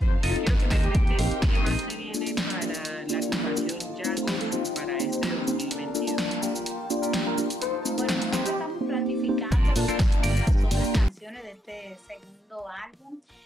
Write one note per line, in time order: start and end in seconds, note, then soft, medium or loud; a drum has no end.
0.00 0.15 F2 medium
0.00 1.88 D#4 medium
0.00 0.70 A4 medium
0.00 0.12 C5 medium
0.00 0.70 F5 medium
0.23 0.31 F1 medium
0.23 0.33 C4 medium
0.23 0.33 D#4 medium
0.23 0.33 F4 medium
0.23 0.36 F4 loud
0.23 0.33 A4 medium
0.23 0.36 A4 loud
0.23 0.36 D#5 loud
0.23 0.33 D#5 medium
0.23 open hi-hat loud
0.35 0.68 C4 medium
0.35 0.68 D#4 medium
0.35 0.68 F4 medium
0.35 0.68 A4 medium
0.35 0.68 D#5 medium
0.35 muted fingered electric bass stroke soft
0.35 closed hi-hat soft
0.47 0.55 F2 loud
0.47 kick loud
0.47 snare loud
0.47 closed hi-hat medium
0.60 muted clean electric guitar stroke medium
0.60 closed hi-hat medium
0.70 0.87 D#2 medium
0.70 0.79 C4 medium
0.70 0.79 D#4 medium
0.70 0.79 G4 medium
0.70 1.00 G4 medium
0.70 0.80 A#4 medium
0.70 1.89 C5 medium
0.70 1.00 C5 medium
0.70 1.00 D#5 loud
0.70 0.80 D#5 loud
0.70 1.89 G5 medium
0.70 0.93 A5 medium
0.70 kick medium
0.70 snare medium
0.70 open hi-hat medium
0.84 1.50 G4 loud
0.84 closed hi-hat soft
0.95 1.10 D#2 medium
0.95 1.17 G5 medium
0.95 kick loud
0.95 closed hi-hat medium
1.07 muted clean electric guitar stroke soft
1.07 closed hi-hat soft
1.18 1.27 A#1 medium
1.18 1.63 C4 medium
1.18 1.63 D#4 medium
1.18 1.64 G4 medium
1.18 1.64 A#4 medium
1.18 1.64 D#5 medium
1.18 1.41 F5 medium
1.18 open hi-hat loud
1.31 muted fingered electric bass stroke soft
1.31 closed hi-hat soft
1.42 1.50 D#2 loud
1.42 1.54 D#5 medium
1.42 kick loud
1.42 snare loud
1.42 closed hi-hat medium
1.55 1.84 G4 medium
1.55 1.84 C5 medium
1.55 1.65 D#5 loud
1.55 closed hi-hat soft
1.66 1.74 A#1 medium
1.66 1.75 C4 loud
1.66 1.75 D#4 medium
1.66 1.75 G4 medium
1.66 1.75 A#4 medium
1.66 1.88 D#5 medium
1.66 1.75 D#5 loud
1.66 open hi-hat medium
1.79 closed hi-hat medium
1.90 2.61 A#3 medium
1.90 2.61 D4 medium
1.90 2.20 A4 loud
1.90 2.20 A#4 medium
1.90 2.20 D5 loud
1.90 2.61 A5 medium
1.90 closed hi-hat medium
1.90 cabasa soft
2.14 2.23 A#3 medium
2.14 2.23 D4 medium
2.14 2.24 F4 medium
2.14 2.24 A4 medium
2.14 2.24 D5 medium
2.14 cabasa medium
2.26 2.59 A#3 medium
2.26 2.59 D4 medium
2.26 2.59 F4 medium
2.26 2.59 D5 medium
2.26 2.59 A5 medium
2.26 closed hi-hat soft
2.26 cabasa soft
2.37 snare loud
2.37 closed hi-hat medium
2.37 cabasa soft
2.50 muted clean electric guitar stroke medium
2.50 closed hi-hat soft
2.61 2.70 A#3 medium
2.61 2.70 D4 medium
2.61 3.79 F4 medium
2.61 2.70 F4 medium
2.61 2.70 G4 medium
2.61 3.09 G4 medium
2.61 3.79 A#4 medium
2.61 3.09 A#4 medium
2.61 2.70 D5 medium
2.61 3.09 F5 medium
2.61 3.79 G5 medium
2.61 cabasa medium
2.74 cabasa soft
2.85 closed hi-hat medium
2.85 cabasa soft
3.09 3.54 A#3 medium
3.09 3.54 D4 medium
3.09 3.54 F4 medium
3.09 3.54 G4 medium
3.09 3.54 D5 medium
3.09 cabasa medium
3.22 3.39 G4 medium
3.22 3.39 A#4 medium
3.22 3.39 F5 medium
3.22 cabasa soft
3.32 snare loud
3.32 closed hi-hat medium
3.32 cabasa soft
3.45 3.57 A#4 medium
3.56 3.65 A#3 medium
3.56 3.65 D4 medium
3.56 3.65 F4 medium
3.56 3.65 G4 medium
3.56 3.65 D5 medium
3.56 muted clean electric guitar stroke soft
3.56 cabasa medium
3.69 closed hi-hat medium
3.69 cabasa soft
3.80 4.51 D#4 medium
3.80 4.11 F4 loud
3.80 4.11 A4 loud
3.80 4.51 A4 medium
3.80 4.11 D#5 loud
3.80 4.51 F5 medium
3.80 closed hi-hat medium
3.80 cabasa soft
4.04 4.14 A3 medium
4.04 4.14 C4 medium
4.04 4.14 D#4 medium
4.04 4.14 F4 medium
4.04 4.14 C5 medium
4.04 cabasa medium
4.17 4.49 A3 medium
4.17 4.49 C4 medium
4.17 4.49 D#4 medium
4.17 4.49 F4 medium
4.17 4.50 C5 medium
4.17 closed hi-hat soft
4.17 cabasa soft
4.27 snare loud
4.27 closed hi-hat medium
4.27 cabasa soft
4.40 4.50 A4 medium
4.40 muted clean electric guitar stroke medium
4.40 closed hi-hat soft
4.51 4.60 A#3 medium
4.51 4.60 C4 medium
4.51 5.70 D#4 medium
4.51 4.60 D#4 medium
4.51 5.00 D#4 medium
4.51 4.99 F4 medium
4.51 4.61 G4 medium
4.51 5.00 G4 medium
4.51 5.00 C5 medium
4.51 5.70 C5 medium
4.51 4.61 C5 medium
4.51 5.70 G5 medium
4.51 cabasa medium
4.65 cabasa soft
4.76 closed hi-hat medium
4.76 cabasa soft
4.99 5.44 A#3 medium
4.99 5.44 C4 medium
4.99 5.45 D#4 medium
4.99 5.45 G4 medium
4.99 5.45 C5 medium
4.99 cabasa medium
5.12 5.30 D#4 medium
5.12 5.30 G4 medium
5.12 5.30 C5 loud
5.12 cabasa soft
5.23 snare loud
5.23 closed hi-hat medium
5.23 cabasa soft
5.47 5.56 A#3 medium
5.47 5.56 C4 medium
5.47 5.56 D#4 medium
5.47 5.56 G4 medium
5.47 5.56 C5 loud
5.47 cabasa medium
5.60 closed hi-hat soft
5.60 cabasa soft
5.71 7.60 A#3 medium
5.71 6.01 D4 loud
5.71 6.42 D4 medium
5.71 6.01 A4 loud
5.71 6.01 A#4 loud
5.71 6.42 A5 medium
5.71 closed hi-hat medium
5.71 cabasa soft
5.94 6.04 A#3 medium
5.94 6.04 D4 medium
5.94 6.04 F4 medium
5.94 6.05 A4 medium
5.94 6.05 D5 medium
5.94 cabasa medium
6.07 6.40 A#3 medium
6.07 6.40 D4 medium
6.07 6.40 F4 medium
6.07 6.40 D5 medium
6.07 6.40 A5 medium
6.07 closed hi-hat soft
6.07 cabasa soft
6.18 snare loud
6.18 closed hi-hat medium
6.18 cabasa soft
6.31 muted clean electric guitar stroke medium
6.31 closed hi-hat soft
6.42 6.51 A#3 medium
6.42 6.51 D4 medium
6.42 6.51 F4 medium
6.42 7.60 F4 medium
6.42 6.90 F4 medium
6.42 6.90 G4 medium
6.42 6.51 G4 medium
6.42 6.90 A#4 medium
6.42 6.51 D5 loud
6.42 7.60 G5 medium
6.42 cabasa medium
6.55 cabasa soft
6.66 closed hi-hat medium
6.66 cabasa soft
6.90 7.35 A#3 medium
6.90 7.35 D4 medium
6.90 7.35 F4 medium
6.90 7.35 G4 medium
6.90 7.35 D5 medium
6.90 cabasa medium
7.02 7.20 F4 medium
7.02 7.20 G4 medium
7.02 7.20 A#4 loud
7.02 cabasa soft
7.13 snare loud
7.13 closed hi-hat medium
7.13 cabasa soft
7.26 7.38 A#4 loud
7.38 7.46 A#3 medium
7.38 7.46 D4 medium
7.38 7.46 F4 medium
7.38 7.46 G4 medium
7.38 7.46 D5 loud
7.38 cabasa medium
7.50 closed hi-hat soft
7.50 cabasa soft
7.61 7.91 D#4 loud
7.61 8.32 D#4 medium
7.61 7.91 F4 medium
7.61 8.32 A4 medium
7.61 7.91 A4 loud
7.61 7.74 C5 medium
7.61 8.32 F5 medium
7.61 closed hi-hat medium
7.61 cabasa soft
7.85 7.95 A3 medium
7.85 7.95 C4 medium
7.85 7.95 D#4 medium
7.85 7.95 F4 medium
7.85 7.95 C5 medium
7.85 cabasa medium
7.97 8.30 A3 medium
7.97 8.30 C4 medium
7.97 8.30 D#4 medium
7.97 8.30 F4 medium
7.97 8.30 C5 medium
7.97 closed hi-hat soft
7.97 cabasa soft
8.09 snare loud
8.09 closed hi-hat medium
8.09 cabasa soft
8.22 muted clean electric guitar stroke medium
8.22 closed hi-hat soft
8.32 8.41 A#3 medium
8.32 8.41 C4 medium
8.32 8.56 C4 medium
8.32 8.41 D#4 medium
8.32 8.57 D#4 medium
8.32 8.56 G4 medium
8.32 8.41 G4 medium
8.32 8.57 G4 medium
8.32 8.57 C5 loud
8.32 8.42 C5 medium
8.32 8.56 D#5 medium
8.32 snare medium
8.32 cabasa medium
8.45 8.57 G4 medium
8.45 closed hi-hat soft
8.45 cabasa soft
8.80 9.25 A#3 medium
8.80 9.25 C4 medium
8.80 9.25 D#4 medium
8.80 9.26 G4 medium
8.80 9.26 C5 medium
9.28 9.37 A#3 medium
9.28 9.37 C4 medium
9.28 9.37 D#4 medium
9.28 9.37 G4 medium
9.28 9.37 C5 loud
9.52 9.67 A#1 medium
9.52 10.23 A#3 medium
9.52 10.23 D4 medium
9.52 9.70 F4 loud
9.52 9.70 A4 loud
9.52 9.70 A#4 loud
9.52 9.70 D5 loud
9.52 10.23 A5 medium
9.52 kick loud
9.52 closed hi-hat medium
9.52 cabasa soft
9.65 cabasa soft
9.75 9.84 A#2 medium
9.75 9.85 A#3 medium
9.75 9.85 D4 medium
9.75 9.85 F4 medium
9.75 9.85 A4 medium
9.75 9.86 D5 medium
9.75 open hi-hat loud
9.75 cabasa medium
9.88 10.20 A#3 medium
9.88 10.21 D4 medium
9.88 10.21 F4 medium
9.88 10.00 F4 medium
9.88 10.00 A4 medium
9.88 10.00 A#4 medium
9.88 10.00 C5 medium
9.88 10.21 D5 medium
9.88 10.21 A5 medium
9.88 muted fingered electric bass stroke soft
9.88 closed hi-hat soft
9.88 cabasa soft
9.99 10.08 A#1 loud
9.99 kick loud
9.99 snare loud
9.99 closed hi-hat medium
9.99 cabasa soft
10.12 muted clean electric guitar stroke soft
10.12 closed hi-hat medium
10.12 cabasa soft
10.23 10.39 G1 medium
10.23 10.32 A#3 medium
10.23 10.32 D4 medium
10.23 11.08 F4 medium
10.23 10.32 F4 medium
10.23 10.62 F4 medium
10.23 10.32 G4 medium
10.23 10.62 G4 medium
10.23 11.08 A#4 medium
10.23 10.62 A#4 medium
10.23 10.62 D5 loud
10.23 10.32 D5 loud
10.23 11.08 G5 medium
10.23 open hi-hat medium
10.23 cabasa medium
10.36 cabasa soft
10.47 10.63 G2 medium
10.47 kick loud
10.47 closed hi-hat medium
10.47 cabasa soft
10.60 cabasa soft
10.71 10.79 G1 medium
10.71 11.08 A#3 medium
10.71 11.08 D4 medium
10.71 11.08 F4 medium
10.71 11.08 G4 medium
10.71 11.08 D5 medium
10.71 muted clean electric guitar stroke soft
10.71 open hi-hat loud
10.71 cabasa medium
10.84 muted fingered electric bass stroke soft
10.84 cabasa soft
10.94 11.08 G2 medium
10.94 kick loud
10.94 snare loud
10.94 closed hi-hat medium
10.94 cabasa soft